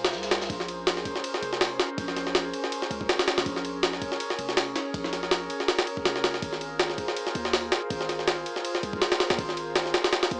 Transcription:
Already playing: 808-style bass D#1, ambient pad F4 G#4 A#4 C5
0.04 snare, ride
0.13 808-style bass C2, snare, shaker
0.22 snare, ride, shaker
0.31 snare, ride, shaker
0.41 snare, shaker
0.50 808-style bass A#1, ambient pad C#4 G#4 A#4 C5, kick, ride
0.60 snare
0.68 ride
0.87 snare, ride
0.97 snare
1.05 kick, ride
1.16 snare
1.24 ride
1.34 snare
1.42 808-style bass F1, ride
1.53 snare
1.61 snare, open hi-hat
1.79 snare, ride
1.98 808-style bass A#1, kick, ride
2.08 snare
2.16 snare, ride
2.27 snare
2.35 snare, ride
2.53 ride
2.64 snare
2.72 ride
2.82 snare
2.91 808-style bass C#2, ride
3.01 kick
3.09 snare, ride
3.19 snare, ride
3.28 snare, ride
3.38 808-style bass F1, snare, ride
3.46 808-style bass A#1, ambient pad C#5, kick, ride
3.56 snare
3.65 ride
3.83 snare, ride
3.93 snare
4.02 kick, ride
4.12 snare
4.20 ride
4.30 snare
4.39 808-style bass F1, ride
4.49 snare
4.57 snare, open hi-hat
4.76 snare, ride
4.94 808-style bass A#1, kick, ride
5.04 snare
5.13 snare, ride
5.23 snare
5.31 snare, ride
5.50 ride
5.60 snare
5.68 snare, ride
5.79 snare, ride
5.87 ride
5.97 kick
6.05 808-style bass F1, snare, ride
6.16 snare
6.24 808-style bass F1, snare, ride
6.34 snare
6.42 808-style bass G#1, ambient pad F4 C5, kick, ride
6.53 snare
6.61 ride
6.79 snare, ride
6.90 snare
6.98 kick, ride
7.08 snare
7.16 ride
7.27 snare
7.35 808-style bass D#2, ride
7.45 snare
7.53 snare, open hi-hat
7.72 snare, ride
7.90 808-style bass G#1, kick, ride
8.01 snare
8.09 snare, ride
8.19 snare
8.28 snare, ride
8.46 ride
8.56 snare
8.65 ride
8.75 snare
8.83 808-style bass C2, ride
8.93 kick
9.02 snare, ride
9.12 snare, ride
9.20 snare, ride
9.30 808-style bass D#2, snare, ride
9.39 808-style bass G#1, kick, ride
9.49 snare
9.57 ride
9.76 snare, ride
9.86 snare
9.94 snare, ride
10.04 snare, ride
10.13 snare, ride
10.23 snare, ride
10.31 808-style bass D#2, ride

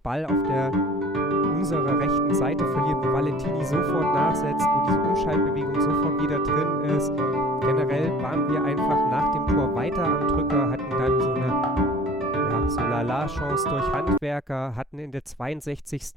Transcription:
0.28 kora G2
0.44 kora A4
0.73 kora G2
1.01 kora B4
1.15 kora D3
1.31 kora G4
1.43 kora B3
1.72 kora G4
1.88 kora D3
2.01 kora D5
2.30 kora G3
2.59 kora C3
2.74 kora D4
3.03 kora C3
3.31 kora E4
3.44 kora G3
3.60 kora C4
3.73 kora D3
3.88 kora F#4
4.02 kora D4
4.17 kora A3
4.30 kora A4
4.60 kora D4
4.88 kora G2
5.04 kora A4
5.33 kora G2
5.61 kora B4
5.74 kora D3
5.90 kora G4
6.03 kora B3
6.19 kora B4
6.32 kora G4
6.48 kora D3
6.61 kora D5
6.89 kora G3
7.18 kora C3
7.33 kora D4
7.62 kora C3
7.90 kora E4
8.03 kora G3
8.19 kora C4
8.33 kora D3
8.49 kora F#4
8.77 kora A3
8.91 kora A4
9.19 kora D4
9.47 kora G2, calabash thump
9.77 kora E5
9.92 kora D5
10.05 kora D3
10.21 kora G4, calabash click
10.34 calabash thump, calabash click
10.50 kora D3 E5, calabash click
10.63 calabash click
10.79 kora C4
10.91 kora C3, calabash click
11.06 kora G4, calabash thump, calabash click
11.20 kora E4
11.36 kora C4
11.48 kora D4
11.64 calabash click
11.76 kora G2, calabash thump
12.06 kora E5
12.21 kora D5
12.34 kora D3
12.50 kora G4, calabash click
12.63 calabash thump, calabash click
12.78 kora D3 E5, calabash click
12.91 calabash click
13.08 kora E4
13.20 kora E3, calabash click
13.36 kora B4, calabash thump, calabash click
13.49 kora G4
13.66 kora E4
13.79 kora F#4
13.94 calabash click
14.07 kora G2, calabash thump

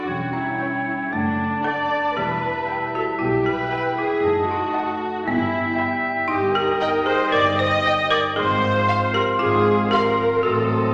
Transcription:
Already playing: marimba D4, viola section F#4
0.07 double bass section E1, cello section E2, french horn section G3 C#4, oboe C#5, flute G5
0.33 marimba C#4, viola section E4
0.58 violin section C#5 G5
1.11 double bass section F#1, cello section F#2, french horn section A3 D4, marimba A3, viola section D4, oboe D5, flute A5
1.63 marimba A4, viola section D5, violin section D5 F#5 A5
2.16 double bass section E1, cello section E2, french horn section G3 E4, marimba G4, viola section B4, oboe E5
2.68 violin section E5 G5
2.94 marimba F#4, viola section A4
3.19 double bass section B1, cello section B2, marimba E4, viola section G4, flute G5
3.45 marimba G4, viola section B4
3.71 violin section E5 G5
3.97 marimba E4, viola section G#4
4.22 double bass section F#1, cello section F#2, french horn section A3 D#4, oboe D#5, flute A5
4.49 marimba D#4, viola section F#4
4.75 violin section D#5 F#5 A5
5.26 double bass section G1, cello section G2, french horn section G3 E4, marimba B3, viola section E4, oboe E5, flute G5
5.77 violin section E5 G5 B5
6.28 double bass section G1, cello section G2, marimba D#4, french horn section D#4, viola section G4, oboe D#5
6.55 marimba G4, viola section A#4
6.80 violin section D#5 G5
7.06 marimba G#4, viola section C5
7.32 double bass section G1, cello section G2, marimba A#4, viola section D5
7.58 marimba C5, viola section D#5
7.85 violin section D#5 G5
8.10 marimba A#4, viola section D5
8.35 double bass section G#1, cello section G#2, french horn section F3 C4, marimba G#4, viola section C5, oboe F5, flute C6
8.88 violin section F5 C6
9.14 marimba G4, viola section A#4
9.39 double bass section G#1, cello section G#2, marimba F4, viola section G#4
9.91 marimba G4, viola section A#4, violin section F5 C6
10.43 double bass section A1, cello section A2, french horn section F#3, marimba F#4, viola section A4, oboe D#5

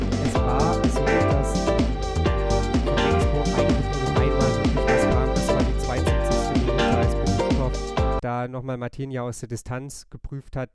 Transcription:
Already playing: clav G3 A#3 D4 F4 G4, violin section G4 E5
0.01 analog synth bass G2, snare
0.12 analog synth bass G1, muted clean electric guitar stroke, snare, open hi-hat
0.25 snare, closed hi-hat
0.35 analog synth bass A1, clav G3 A3 C4 E4 G4, clean electric guitar E4 G4 A4 C5, violin section G4 G5, kick, closed hi-hat, maracas
0.49 maracas
0.60 analog synth bass A1, open hi-hat, high conga
0.73 analog synth bass G1, closed hi-hat, maracas
0.84 kick, snare, closed hi-hat, maracas
0.96 clean electric guitar E4 G4 A4 C5, maracas
1.07 analog synth bass G2, clav G3 A3 C4 E4 G4, open hi-hat, high conga
1.20 analog synth bass G2, closed hi-hat, maracas
1.30 clean electric guitar E4 G4 A4 C5, kick, closed hi-hat, maracas
1.45 maracas
1.55 open hi-hat, low conga
1.66 analog synth bass A1, clean electric guitar E4 G4 A4 D5, closed hi-hat, maracas
1.78 kick, snare, closed hi-hat, maracas
1.92 maracas
2.02 analog synth bass E2, muted clean electric guitar stroke, open hi-hat
2.15 analog synth bass E2, closed hi-hat, maracas
2.26 analog synth bass G1, clav G3 A#3 D4 F4 G4, clean electric guitar F4 G4 A#4 D5, kick, closed hi-hat, maracas
2.38 maracas
2.50 analog synth bass G1, open hi-hat, high conga
2.63 analog synth bass F1, closed hi-hat, maracas
2.74 kick, snare, closed hi-hat, maracas
2.87 clean electric guitar F4 G4 A#4 D5, maracas
2.97 analog synth bass F2, clav G3 A#3 D4 F4 G4, open hi-hat, high conga
3.11 analog synth bass F2, closed hi-hat, maracas
3.21 clean electric guitar F4 G4 A#4 D5, kick, snare, closed hi-hat, maracas
3.34 maracas
3.45 open hi-hat, low conga
3.58 analog synth bass G1, clean electric guitar F4 G4 A#4 D5, closed hi-hat, maracas
3.69 kick, snare, closed hi-hat, maracas
3.83 maracas
3.92 analog synth bass D2, muted clean electric guitar stroke, open hi-hat
4.06 analog synth bass D2, closed hi-hat, maracas
4.16 analog synth bass A1, clav G3 A3 C4 E4 G4, clean electric guitar E4 G4 A4 C5, kick, closed hi-hat, maracas
4.30 maracas
4.41 analog synth bass A1, open hi-hat, high conga
4.54 analog synth bass G1, closed hi-hat, maracas
4.64 kick, snare, closed hi-hat, maracas
4.77 clean electric guitar E4 G4 A4 C5, maracas
4.87 analog synth bass G2, clav G3 A3 C4 E4 G4, open hi-hat, high conga
5.01 analog synth bass G2, closed hi-hat, maracas
5.12 clean electric guitar E4 G4 A4 C5, kick, closed hi-hat, maracas
5.25 maracas
5.36 open hi-hat, low conga
5.49 analog synth bass A1, clean electric guitar E4 G4 A4 D5, closed hi-hat, maracas
5.60 kick, snare, closed hi-hat, maracas
5.73 maracas
5.83 analog synth bass E2, muted clean electric guitar stroke, open hi-hat
5.97 analog synth bass E2, closed hi-hat, maracas
6.07 analog synth bass G1, clav G3 A#3 D4 F4 G4, clean electric guitar F4 G4 A#4 D5, kick, closed hi-hat, maracas
6.20 maracas
6.31 analog synth bass G1, open hi-hat, high conga
6.44 analog synth bass F1, closed hi-hat, maracas
6.55 kick, snare, closed hi-hat, maracas
6.67 clean electric guitar F4 G4 A#4 D5, maracas
6.78 analog synth bass F2, clav G3 A#3 D4 F4 G4, open hi-hat, high conga
6.92 analog synth bass F2, closed hi-hat, maracas
7.02 clean electric guitar F4 G4 A#4 D5, kick, snare, closed hi-hat, maracas
7.15 analog synth bass G2, maracas
7.26 analog synth bass G2, open hi-hat, low conga
7.39 clean electric guitar F4 G4 A#4 C5, closed hi-hat, maracas
7.50 kick, snare, closed hi-hat, maracas
7.63 maracas
7.73 muted clean electric guitar stroke, open hi-hat
7.87 closed hi-hat, maracas
7.97 analog synth bass A1, clav G3 A3 C4 E4 G4, clean electric guitar E4 G4 A4 C5, violin section G4 G5, kick, closed hi-hat, maracas
8.12 maracas

